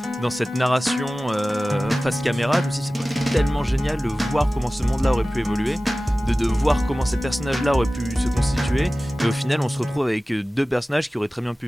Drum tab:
HH |x-----x-----------x-----x-----x-----x-----x-----x-----x-----x-----x-----x--x--x--x--x--x--x--x--|x-----x-----------x-----x---x---x---o-----x-----x-----x-----x-----x-----x---x---x---x-----------|x-----x-----------x-----x-----x-----x-----x-----x-----x-----x-----x-----x--x--x--x--x--x--x--x--|x-----x-----------x-----x-----x-----o-----x-----x-----x-----x-----x-----x--x--x--x--x--x--x--x--|
CP |------------------------------------------------x-----------------------------------------------|------------x-----------------------------------x-----------------------------------------------|------------------------------------------------x-----------------------------------------------|------------------------------------------------x-----------------------------------------------|
SD |------------------------------------------------o-----------------------------------------------|------------o-----------------------------------o-----------------------o--o--o--o--o--o--o--o--|------------------------------------------------o-----------------------------------------------|------------------------------------------------o-----------------------------------------------|
BD |------------------------------------------------------------------------------------------------|------------------------------------------------------------------------------------------------|o-----------------o-----------------------------------------o-----------------------o-----------|o-----------------------------------------------------------o-----------o-----------o-----------|

HH |x-----x-----------x-----x-----x-----x-----x-----x-----x-----x-----x-----x--x--x--x--x--x--x--x--|x-----x-----------x-----x---x---x---o-----x-----x-----x-----x-----x-----x---x---x---x-----------|
CP |------------------------------------------------x-----------------------------------------------|------------x-----------------------------------x-----------------------------------------------|
SD |------------------------------------------------o-----------------------------------------------|------------o-----------------------------------o-----------------------------------------------|
BD |o-----------------o-----------------------------------------o-----------------------o-----------|o-----------------o-----------------------------------------------------------------------------|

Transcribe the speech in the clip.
dans cette narration euh, face caméra je me suis dit c'est tellement génial de voir comment ce monde là aurait pu évoluer de, de voir comment ces personnages là auraient pu se constituer. Et au final on se retrouve avec euh, deux personnages qui auraient très bien pu